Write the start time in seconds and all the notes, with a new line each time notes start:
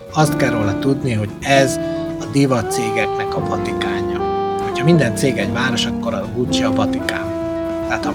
Already playing: A2 E3 A#3 C#4 G4 A4 A#4 C#5
0.21 D2 D3
0.25 F3 C4 D4
0.31 E4
1.55 D3 E3 A3 D4 E4
2.61 G4
3.37 G2 F3 A#3 C4 F4 A4
4.19 G4
4.71 F4
4.91 C2 G2 E3 A#3 D4 A4
4.96 E4
5.47 A#3
6.41 F2 F3
6.48 A3 C4 E4
6.53 G4
6.99 E4
8.02 G3 C4 D4 F4 A4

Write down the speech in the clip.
azt kell róla tudni, hogy ez a divat cégeknek a Vatikánja. Ha minden cég egy város, akkor a Gucci a Vatikán. Tehát a